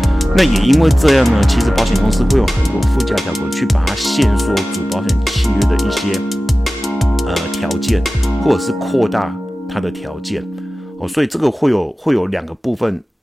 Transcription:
<<
  \new Staff \with { instrumentName = "Tine electric piano" } { \time 4/4 \key ees \minor \tempo 4 = 172 <ges des' ees' bes'>8. <ges des' ees' bes'>2~ <ges des' ees' bes'>8. <ges des' ees' bes'>8 | <ges des' ees' bes'>8. <ges des' ees' bes'>2~ <ges des' ees' bes'>8 <ges des' ees' bes'>8. | <aes des' f' bes'>8. <aes des' f' bes'>2~ <aes des' f' bes'>8. <aes des' f' bes'>8 | <aes des' f' bes'>8. <aes des' f' bes'>2~ <aes des' f' bes'>8. <aes des' f' bes'>8 |
<aes des' f' bes'>8. <aes des' f' bes'>2~ <aes des' f' bes'>8. <aes des' f' bes'>8 | <aes des' f' bes'>8. <aes des' f' bes'>2~ <aes des' f' bes'>8. <aes des' f' bes'>8 | <ges des' ees' bes'>1~ | <ges des' ees' bes'>1 | }
  \new Staff \with { instrumentName = "Detuned saw bass" } { \clef bass \time 4/4 \key ees \minor ees,,4.~ ees,,16 r16 des,2~ | des,8. ees,,2~ ees,,8. bes,,8 | r1 | r1 |
r1 | r1 | r1 | r1 | }
  \new DrumStaff \with { instrumentName = "Drums" } \drummode { \time 4/4 <hh bd>8 hh8 <hh sn>8 hh8 hh8 <hh bd>8 <hh sn>8 hh8 | <hh bd>8 hh8 <hh sn>8 hh8 hh8 <hh bd>8 <hh sn>16 bd16 hh8 | <hh bd>8 hh8 <hh sn>8 hh8 hh8 <hh bd>8 <hh sn>8 hh8 | <hh bd>8 hh8 <hh sn>8 hh8 hh8 <hh bd>8 <hh sn>16 bd16 hh8 |
<hh bd>8 hh8 <hh sn>8 hh8 hh8 <hh bd>8 <hh sn>8 hh8 | <hh bd>8 hh8 <hh sn>8 hh8 hh8 <hh bd>8 <hh sn>16 bd16 hh8 | r4 r4 r4 r4 | r4 r4 r4 r4 | }
>>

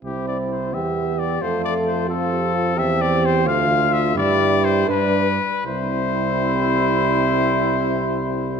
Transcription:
<<
  \new Staff \with { instrumentName = "Trumpet" } { \time 6/8 \key c \major \tempo 4. = 84 g'8 d''8 c''8 e''4 d''8 | c''8 d''8 c''8 a'4. | e''8 d''8 c''8 f''4 e''8 | d''4 c''8 b'4. |
c''2.~ | c''2. | }
  \new Staff \with { instrumentName = "French horn" } { \time 6/8 \key c \major r4. g'4. | a'4. f'8 g'8 f'8 | g'4. f'4. | g'4. b'8. r8. |
c'2.~ | c'2. | }
  \new Staff \with { instrumentName = "Flugelhorn" } { \time 6/8 \key c \major e'4. g'4. | f'4. f'4. | g'4. f'4. | e'4. d'4 r8 |
e'2.~ | e'2. | }
  \new Staff \with { instrumentName = "Trombone" } { \time 6/8 \key c \major c'4. b4. | a4. c'4. | c'4. a4. | g4. d'4 r8 |
g2.~ | g2. | }
  \new Staff \with { instrumentName = "Tuba" } { \clef bass \time 6/8 \key c \major c,4. e,4. | f,2. | e,4. d,4. | g,4. g,4 r8 |
c,2.~ | c,2. | }
>>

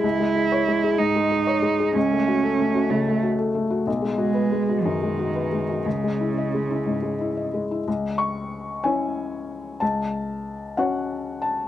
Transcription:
<<
  \new Staff \with { instrumentName = "Felt piano" } { \time 6/8 \key cis \minor \tempo 4. = 62 << { r2. | r2. | r2. | r2. |
r8 cis'''4 gis''4. | a''4. fis''4 a''8 | } \\ { cis,16 gis16 gis'16 cis''16 gis16 gis'16 gis,16 gis16 gis'16 cis''16 gis16 gis'16 | cis,16 a16 fis'16 a'16 a16 fis'16 cis16 a16 fis'16 a'16 a16 fis'16 | b,,16 gis16 fis'16 b'16 gis16 fis'16 fis,16 gis16 fis'16 b'16 gis16 fis'16 | cis,16 gis16 e'16 dis''16 gis16 e'16 gis,16 gis16 e'16 dis''16 gis16 e'16 |
cis,4. <cis' e' cis''>4. | cis,4. <cis' fis' cis''>4. | } >> }
  \new Staff \with { instrumentName = "Cello" } { \time 6/8 \key cis \minor e'4. dis'4. | cis'4. a8 r4 | r8 gis4 dis4. | cis2~ cis8 r8 |
r2. | r2. | }
>>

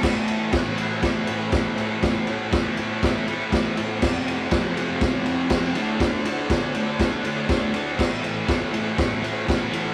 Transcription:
<<
  \new Staff \with { instrumentName = "Distorted electric guitar" } { \clef bass \time 4/4 \key d \major \tempo 4 = 121 <a, e a>8 <a, e a>8 <a, e a>8 <a, e a>8 <a, e a>8 <a, e a>8 <a, e a>8 <a, e a>8 | <a, e a>8 <a, e a>8 <a, e a>8 <a, e a>8 <a, e a>8 <a, e a>8 <a, e a>8 <a, e a>8 | <f, c f>8 <f, c f>8 <f, c f>8 <f, c f>8 <f, c f>8 <f, c f>8 <f, c f>8 <d a d'>8 | <d a d'>8 <d a d'>8 <d a d'>8 <d a d'>8 <d a d'>8 <d a d'>8 <d a d'>8 <d a d'>8 |
<a, e a>8 <a, e a>8 <a, e a>8 <a, e a>8 <a, e a>8 <a, e a>8 <a, e a>8 <a, e a>8 | }
  \new DrumStaff \with { instrumentName = "Drums" } \drummode { \time 4/4 <cymc bd sn>8 cymr8 <bd cymr sn>8 cymr8 <bd cymr sn>8 cymr8 <bd cymr sn>8 cymr8 | <bd cymr sn>8 cymr8 <bd cymr sn>8 cymr8 <bd cymr sn>8 cymr8 <bd cymr sn>8 cymr8 | <cymc bd sn>8 cymr8 <bd cymr sn>8 cymr8 <bd cymr sn>8 cymr8 <bd cymr sn>8 cymr8 | <bd cymr sn>8 cymr8 <bd cymr sn>8 cymr8 <bd cymr sn>8 cymr8 <bd cymr sn>8 cymr8 |
<cymc bd sn>8 cymr8 <bd cymr sn>8 cymr8 <bd cymr sn>8 cymr8 <bd cymr sn>8 cymr8 | }
>>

